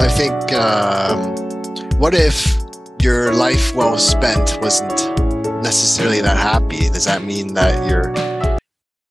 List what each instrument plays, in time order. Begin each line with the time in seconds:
Already playing: upright piano B2 F#3 D4 G#4 C#5 E5
0.00 upright piano F#4 D5, kick, closed hi-hat
0.27 upright piano F#4 D5, closed hi-hat
0.41 closed hi-hat
0.55 upright piano F#4 C#5, closed hi-hat
0.68 closed hi-hat
0.82 closed hi-hat
0.95 closed hi-hat
1.08 upright piano F#3 A3 C#4 A4, closed hi-hat
1.24 closed hi-hat
1.37 closed hi-hat
1.50 closed hi-hat
1.64 closed hi-hat
1.91 kick, closed hi-hat
2.05 closed hi-hat
2.18 kick, closed hi-hat
2.46 kick, closed hi-hat
2.60 closed hi-hat
2.73 closed hi-hat
2.86 closed hi-hat
3.00 kick, closed hi-hat
3.13 closed hi-hat
3.26 upright piano E4 C#5, closed hi-hat
3.41 closed hi-hat
3.54 kick, closed hi-hat
3.67 closed hi-hat
3.80 upright piano E3 G#3 D4 G#4 D5, closed hi-hat
4.07 upright piano G#4 E5, kick, closed hi-hat
4.23 closed hi-hat
4.34 upright piano G#4 D5, kick, closed hi-hat
4.62 upright piano F#4 D5, closed hi-hat
4.76 closed hi-hat
4.89 upright piano E4 C#5, closed hi-hat
5.03 closed hi-hat
5.16 upright piano A2 C#4 G#4, kick, closed hi-hat
5.31 closed hi-hat
5.44 upright piano C#4 A4, closed hi-hat
5.71 closed hi-hat
5.85 closed hi-hat
5.98 upright piano A2 G#3 C#4, snare, clap, closed hi-hat
6.13 closed hi-hat
6.26 kick, closed hi-hat
6.41 closed hi-hat
6.53 kick, closed hi-hat
6.81 kick, closed hi-hat
6.95 closed hi-hat
7.08 snare, clap, closed hi-hat
7.35 closed hi-hat
7.49 closed hi-hat
7.60 upright piano B2 F#3 D4 F#4 C#5, kick, closed hi-hat
7.77 closed hi-hat
7.89 kick, closed hi-hat
8.04 closed hi-hat
8.14 upright piano F#4 D5, snare, clap, closed hi-hat
8.41 upright piano G#4 E5, kick, closed hi-hat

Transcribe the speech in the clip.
I think. Um, what if your life well spent wasn't necessarily that happy? Does that mean that your